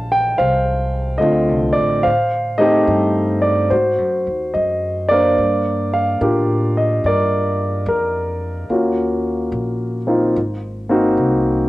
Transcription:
Already playing: A#1 C5 F5 A5
0.12 G5
0.38 C2 C5 F5
1.18 D3 A3 C4 F4 D#5
1.22 D2
1.49 C2
1.73 D5
1.78 A1
2.03 A2 C5 F5
2.58 A3 C4 D#4 G4 D#5
2.87 G2
3.42 D5
3.70 G#2 F#4 C5
3.98 F#2
4.27 D#2
4.54 F#2 D#5
5.09 A#3 D4 A#4 D5 F5
5.13 C5
5.38 G2
5.93 F5
6.21 A2 D4 F4 G4 A#4
6.77 D#5
7.04 G2 A#4 D5
7.86 F2 A#4
8.70 D#2 A#3 C#4 F4 F#4
9.52 A#1
10.07 A#3 C4 D#4 F4
10.36 G#1
10.89 A#3 C4 D#4 F#4
11.17 C2

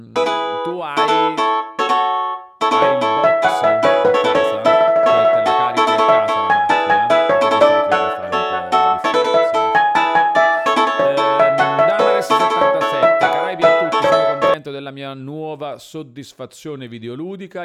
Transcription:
0.16 E4 G#4 B4
0.26 E4 G#4 B4
0.97 E4 A4 C#5
1.08 E4 A4 B4
1.37 E4 A4 C#5
1.79 F#4 A4 C#5
1.89 F#4 A4 C#5
2.61 E4 A4 C#5
2.71 E4 A4 C#5
2.82 C#5
3.01 E4 A4 C#5
3.24 E5
3.42 E4 G#4 B4 F#5
3.64 E5
3.83 E4 G#4 B4 C#5
4.05 B4
4.14 E4 A4 C#5
4.24 E4 A4 B4
4.35 E4 A4 C#5
4.65 E4 A4 E5
4.73 E5
4.81 E5
4.88 E5
4.96 E5
5.03 F#4 A4 C#5 E5
5.10 E5
5.17 E5
5.25 E5
5.33 E5
5.46 F#4 A4 C#5
5.77 E4 A4 C#5
5.87 E4 A4 E5
5.98 E4 A4 C#5
6.09 E5
6.28 E4 A4 C#5
6.50 G#5
6.69 E4 G#4 B4 A5
6.90 G#5
7.10 E4 G#4 B4 E5
7.29 C#5
7.41 E4 A4 C#5
7.51 E4 A4 C#5
7.61 E4 A4 D5 E5
7.92 E4 A4 C#5 F#5
8.32 F#4 A4 C#5
8.72 F#4 A4 E5
9.04 E4 A4 C#5
9.14 E4 A4 B4
9.24 E4 A4 B4
9.34 E5
9.54 E4 A4 E5
9.75 G#5
9.95 E4 G#4 B4 A5
10.15 G#5
10.35 E4 G#4 D5 E5
10.66 E4 A4 C#5
10.76 E4 A4 C#5
10.87 E4 A4 C#5
10.99 C#5
11.17 E4 A4 C#5
11.40 E5
11.58 F#4 A4 C#5 F#5
11.79 E5
11.99 F#4 A4 B4 C#5
12.30 E4 A4 C#5
12.39 E4 A4 C#5
12.50 E4 A4 C#5
12.61 C#5
12.81 E4 A4 C#5
13.03 E5
13.21 E4 G#4 B4 F#5
13.62 E4 G#4 B4 E5
13.92 E4 A4 C#5
14.02 E4 A4 C#5 E5
14.12 E4 A4 E5
14.42 E4 A4 C#5

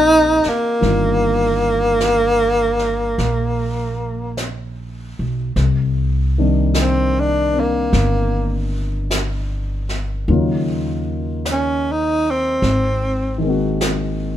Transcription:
Already playing: A#1 F3 G3 A#3 C4 D#4 F4 G4 D5
0.43 muted upright bass stroke, snare
0.49 A#3
0.80 G1 D#3 G3 A#3 D4, brush sweep, snare
0.85 F4
2.00 brush sweep, snare, hi-hat pedal
2.79 snare
3.18 A#1, brush sweep, snare
4.37 brush sweep, snare, hi-hat pedal
5.19 B1
5.56 C2, brush sweep, snare
6.38 D#3 G3 A#3 C4 D4
6.74 brush sweep, snare, hi-hat pedal
6.81 C4
7.20 D4
7.53 A#3 C4 D4
7.60 A#3
7.93 G1, brush sweep, snare
9.11 brush sweep, snare, hi-hat pedal
9.89 snare
10.28 D#2 C#3 D#3 F#3 A#3 F4, brush sweep
11.45 brush sweep, snare, hi-hat pedal
11.52 C#4
11.92 D#4
12.30 C4
12.62 G#1, brush sweep, snare
13.38 D#3 G#3
13.44 A#3 C4
13.49 F#4
13.81 brush sweep, snare, hi-hat pedal

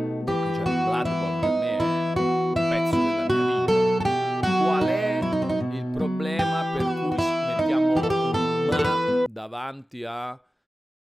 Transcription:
Already playing: B2 A3 B3 D#4
0.27 E3 G4
0.66 B3 F#4
1.05 E3 E4
1.43 B3 D#4
1.80 E3 E4
2.16 B3 F#4
2.56 E3 E4
2.93 B3 E4
3.30 B2 F#4
3.68 F#3 A4
4.00 A4
4.05 B2 G4
4.43 F#3 F#4
4.81 B2 D#4
5.21 F#3 E4
5.33 D#4
5.42 C4
5.49 D#4
5.60 B2
5.99 F#3
6.39 E3 G4
6.79 B3 F#4
7.12 F#4
7.18 E3 E4
7.56 B3 D#4
7.95 E3 G4
8.03 A4
8.10 G4
8.33 B3 A4
8.71 E3 B4
8.79 A4
8.85 B4
9.08 B3

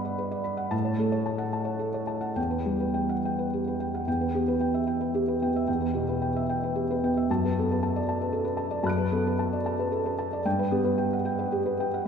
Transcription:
Already playing: G2 B3 B4 D5 F#5 B5
0.05 D5
0.18 B4
0.31 D5
0.44 B5
0.57 F#5
0.71 A2 A5
0.85 C#5
0.98 A3 A4
1.12 C#5
1.26 A5
1.38 F#5
1.53 A5
1.65 C#5
1.79 A4
1.94 C#5
2.07 A5
2.21 F#5
2.36 E2 G5
2.51 B4
2.66 G3 G4
2.80 B4
2.94 G5
3.09 F#5
3.25 G5
3.39 B4
3.53 G4
3.67 B4
3.80 G5
3.95 F#5
4.07 E2 G5
4.21 B4
4.35 B3 G4
4.48 B4
4.61 G5
4.74 E5
4.87 G5
5.01 B4
5.15 G4
5.28 B4
5.42 B3 G5
5.56 E5
5.67 E2 G5
5.80 B4
5.94 B2 G4
6.09 B4
6.22 G5
6.36 E5
6.49 G5
6.63 B4
6.76 G4
6.91 B4
7.04 B3 G5
7.17 E5
7.30 F#2 A5
7.45 B4
7.58 B3 A4
7.72 B4
7.83 A5
7.96 D5
8.09 A5
8.21 B4
8.33 A4
8.45 B4
8.57 A5
8.71 D5
8.83 F#2 A5 B5 F#6
8.89 D7
8.98 B4
9.12 B3 A4
9.27 B4
9.39 A5
9.53 D5
9.66 A5
9.79 B4
9.92 A4
10.06 B4
10.19 A5
10.33 D5
10.46 G2 G5
10.59 B4
10.71 B3 G4
10.84 B4
10.98 G5
11.13 F#5
11.25 G5
11.39 B4
11.52 G4
11.66 B4
11.80 G5
11.94 F#5

